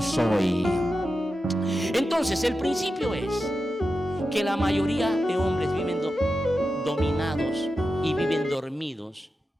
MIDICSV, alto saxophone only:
0, 0, Header, 1, 2, 480
1, 0, Start_track
1, 0, Tempo, 396563
1, 1736, Time_signature, 4, 2, 24, 8
1, 10347, End_track
2, 0, Start_track
2, 0, Title_t, "Alto saxophone"
2, 0, Program_c, 0, 65
2, 0, Note_on_c, 0, 61, 79
2, 129, Note_off_c, 0, 61, 0
2, 151, Note_on_c, 0, 63, 79
2, 587, Note_off_c, 0, 63, 0
2, 621, Note_on_c, 0, 63, 76
2, 770, Note_off_c, 0, 63, 0
2, 782, Note_on_c, 0, 65, 84
2, 1109, Note_on_c, 0, 66, 82
2, 1127, Note_off_c, 0, 65, 0
2, 1268, Note_on_c, 0, 63, 81
2, 1286, Note_off_c, 0, 66, 0
2, 1596, Note_on_c, 0, 64, 68
2, 1614, Note_off_c, 0, 63, 0
2, 3179, Note_off_c, 0, 64, 0
2, 3186, Note_on_c, 0, 66, 75
2, 3627, Note_off_c, 0, 66, 0
2, 3641, Note_on_c, 0, 69, 84
2, 3866, Note_off_c, 0, 69, 0
2, 3892, Note_on_c, 0, 67, 52
2, 3953, Note_on_c, 0, 68, 78
2, 3971, Note_off_c, 0, 67, 0
2, 4111, Note_off_c, 0, 68, 0
2, 4118, Note_on_c, 0, 69, 83
2, 4603, Note_on_c, 0, 66, 77
2, 4621, Note_off_c, 0, 69, 0
2, 5078, Note_on_c, 0, 61, 79
2, 5096, Note_off_c, 0, 66, 0
2, 5556, Note_off_c, 0, 61, 0
2, 5563, Note_on_c, 0, 62, 88
2, 6032, Note_on_c, 0, 64, 93
2, 6050, Note_off_c, 0, 62, 0
2, 6338, Note_on_c, 0, 66, 93
2, 6356, Note_off_c, 0, 64, 0
2, 6998, Note_on_c, 0, 69, 87
2, 7017, Note_off_c, 0, 66, 0
2, 7478, Note_on_c, 0, 73, 94
2, 7497, Note_off_c, 0, 69, 0
2, 7806, Note_on_c, 0, 71, 85
2, 7824, Note_off_c, 0, 73, 0
2, 7959, Note_on_c, 0, 73, 90
2, 7978, Note_off_c, 0, 71, 0
2, 8433, Note_off_c, 0, 73, 0
2, 8440, Note_on_c, 0, 69, 96
2, 8838, Note_off_c, 0, 69, 0
2, 8893, Note_on_c, 0, 62, 66
2, 8934, Note_on_c, 0, 64, 93
2, 8952, Note_off_c, 0, 62, 0
2, 9355, Note_off_c, 0, 64, 0
2, 9393, Note_on_c, 0, 64, 65
2, 9420, Note_on_c, 0, 66, 79
2, 9439, Note_off_c, 0, 64, 0
2, 9895, Note_on_c, 0, 68, 89
2, 9913, Note_off_c, 0, 66, 0
2, 10209, Note_off_c, 0, 68, 0
2, 10223, Note_on_c, 0, 69, 81
2, 10347, Note_off_c, 0, 69, 0
2, 10347, End_track
0, 0, End_of_file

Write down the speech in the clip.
soy. Entonces, el principio es que la mayoría de hombres viven dominados y viven dormidos,